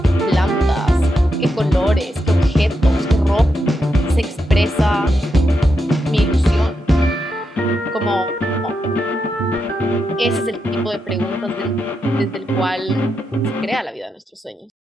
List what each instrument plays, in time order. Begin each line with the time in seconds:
0.04 analog synth bass F2, tine electric piano F3 C4 E4, overdriven electric guitar C4 F4 A4 D5, kick, closed hi-hat
0.19 overdriven electric guitar C4 F4 A4 D5, trombone A4, closed hi-hat
0.31 analog synth bass D2, overdriven electric guitar C4 F4 A4 D5, snare
0.47 tine electric piano F3 C4 E4, trombone G4, closed hi-hat
0.60 analog synth bass C2, muted overdriven electric guitar stroke, open hi-hat
0.76 tine electric piano D3, muted overdriven electric guitar stroke, snare, closed hi-hat
0.87 analog synth bass D2, tine electric piano F3 C4 E4, trombone F4, muted overdriven electric guitar stroke, kick, closed hi-hat
1.02 overdriven electric guitar C4 F4 A4 D5, closed hi-hat
1.15 analog synth bass D2, tine electric piano D3, trombone F4, muted overdriven electric guitar stroke, kick, closed hi-hat
1.31 tine electric piano F3 C4 E4, muted overdriven electric guitar stroke, closed hi-hat
1.43 tine electric piano D3, analog synth bass D3, muted overdriven electric guitar stroke, snare
1.60 analog synth bass D3, muted overdriven electric guitar stroke, closed hi-hat
1.71 tine electric piano F3 C4 E4, overdriven electric guitar C4 F4 A4 D5, kick, closed hi-hat
1.87 analog synth bass D2, tine electric piano C4 E4, muted overdriven electric guitar stroke, closed hi-hat
2.00 tine electric piano C4 E4, closed hi-hat
2.15 analog synth bass F2, tine electric piano D3, muted overdriven electric guitar stroke, closed hi-hat
2.27 analog synth bass F2, tine electric piano F3 C4 E4, overdriven electric guitar C4 F4 A4 D5, closed hi-hat
2.42 muted overdriven electric guitar stroke, kick, closed hi-hat
2.55 analog synth bass D2, tine electric piano D3, muted overdriven electric guitar stroke, snare
2.70 muted overdriven electric guitar stroke, closed hi-hat
2.82 analog synth bass C2, tine electric piano F3 C4 E4, overdriven electric guitar C4 F4 A4 E5, kick, open hi-hat
2.98 tine electric piano C4 E4, overdriven electric guitar C4 F4 A4 D5, snare, closed hi-hat
3.10 analog synth bass D2, tine electric piano F3 C4 E4, muted overdriven electric guitar stroke, kick, closed hi-hat
3.27 overdriven electric guitar C4 F4 A4 D5, closed hi-hat
3.38 analog synth bass D2, tine electric piano D3, muted overdriven electric guitar stroke, kick, closed hi-hat
3.54 tine electric piano F3 C4 E4, muted overdriven electric guitar stroke, closed hi-hat
3.66 tine electric piano D3, analog synth bass D3, muted overdriven electric guitar stroke, snare
3.82 analog synth bass D3, muted overdriven electric guitar stroke, closed hi-hat
3.94 tine electric piano F3 C4 E4, overdriven electric guitar C4 F4 A4 D5, kick, closed hi-hat
4.10 analog synth bass D2, tine electric piano C4 E4, muted overdriven electric guitar stroke, closed hi-hat
4.22 tine electric piano C4 E4, muted overdriven electric guitar stroke, closed hi-hat
4.38 analog synth bass F2, tine electric piano D3, muted overdriven electric guitar stroke, closed hi-hat
4.50 analog synth bass F2, tine electric piano F3 C4 E4, overdriven electric guitar C4 F4 A4 D5, kick, closed hi-hat
4.66 overdriven electric guitar C4 F4 A4 D5, closed hi-hat
4.79 analog synth bass D2, overdriven electric guitar C4 F4 A4 D5, snare
4.94 tine electric piano F3 C4 E4, closed hi-hat
5.07 analog synth bass C2, muted overdriven electric guitar stroke, open hi-hat
5.22 tine electric piano D3, muted overdriven electric guitar stroke, snare, closed hi-hat
5.33 analog synth bass D2, tine electric piano F3 C4 E4, muted overdriven electric guitar stroke, kick, closed hi-hat
5.49 overdriven electric guitar C4 F4 A4 D5, closed hi-hat
5.62 analog synth bass D2, tine electric piano D3, muted overdriven electric guitar stroke, kick, closed hi-hat
5.77 tine electric piano F3 C4 E4, muted overdriven electric guitar stroke, closed hi-hat
5.89 tine electric piano D3, analog synth bass D3, muted overdriven electric guitar stroke, snare
6.06 analog synth bass D3, muted overdriven electric guitar stroke, closed hi-hat
6.17 tine electric piano F3 C4 E4, overdriven electric guitar C4 F4 A4 D5, kick, closed hi-hat
6.33 analog synth bass D2, tine electric piano C4 E4, muted overdriven electric guitar stroke, closed hi-hat
6.44 analog synth bass D2, overdriven electric guitar C4 F4 A4 D5, trombone F4, kick, snare, crash
6.88 analog synth bass D2, tine electric piano F3 C4, overdriven electric guitar C4 F4 A4 D5, trombone F4, kick, snare, crash
7.02 tonewheel organ D5
7.32 tonewheel organ A4
7.57 tine electric piano G2 A3 A#3 F4, overdriven electric guitar A#3 F4 A4 D5, tonewheel organ A#4
7.73 muted overdriven electric guitar stroke
7.86 muted overdriven electric guitar stroke
8.01 tine electric piano G2 A3 A#3 F4, overdriven electric guitar A#3 F4 A4 D5
8.12 tine electric piano A#3 F4, muted overdriven electric guitar stroke
8.28 muted overdriven electric guitar stroke
8.41 tine electric piano G2 A3 A#3 F4, overdriven electric guitar A#3 F4 A4 D5, tonewheel organ A4
8.56 muted overdriven electric guitar stroke
8.69 tonewheel organ G4, muted overdriven electric guitar stroke
8.84 tine electric piano G2 A3 A#3 F4, muted overdriven electric guitar stroke
8.96 overdriven electric guitar A#3 F4 A4 D5, tonewheel organ A4
9.12 muted overdriven electric guitar stroke
9.24 muted overdriven electric guitar stroke
9.40 tine electric piano G2 A3 A#3 F4
9.52 overdriven electric guitar A#3 F4 A4 D5, tonewheel organ A#4
9.69 tonewheel organ G4, muted overdriven electric guitar stroke
9.80 tine electric piano G2 A3 A#3 F4, overdriven electric guitar A#3 F4 A4 D5
9.98 muted overdriven electric guitar stroke
10.10 muted overdriven electric guitar stroke
10.24 tine electric piano G2 A3 A#3 F4, overdriven electric guitar A#3 F4 A4 E5
10.37 tine electric piano A#3 F4, muted overdriven electric guitar stroke
10.54 muted overdriven electric guitar stroke
10.65 tine electric piano G2 A3 A#3 F4, overdriven electric guitar A#3 F4 A4 D5
10.81 muted overdriven electric guitar stroke
10.94 muted overdriven electric guitar stroke
11.09 tine electric piano G2 A3 A#3 F4, muted overdriven electric guitar stroke
11.20 overdriven electric guitar A#3 F4 A4 D5
11.37 muted overdriven electric guitar stroke
11.48 overdriven electric guitar A#3 F4 A4 D5
11.64 tine electric piano G2 A3 A#3 F4, muted overdriven electric guitar stroke
11.78 overdriven electric guitar A#3 F4 A4 D5
11.93 muted overdriven electric guitar stroke
12.03 tine electric piano A2 C4 C#4 G4, overdriven electric guitar A3 C#4 G4 C5
12.19 muted overdriven electric guitar stroke
12.34 muted overdriven electric guitar stroke
12.48 tine electric piano A2 C4 C#4 G4, overdriven electric guitar A3 C#4 G4 C5
12.61 tine electric piano C#4 G4, muted overdriven electric guitar stroke
12.78 muted overdriven electric guitar stroke
12.88 tine electric piano A2 C4 C#4 G4, overdriven electric guitar A3 C#4 G4 C5
13.05 muted overdriven electric guitar stroke
13.18 muted overdriven electric guitar stroke
13.31 tine electric piano A2 C4 C#4 G4, muted overdriven electric guitar stroke
13.45 overdriven electric guitar A3 C#4 G4 C5
13.61 muted overdriven electric guitar stroke
13.72 muted overdriven electric guitar stroke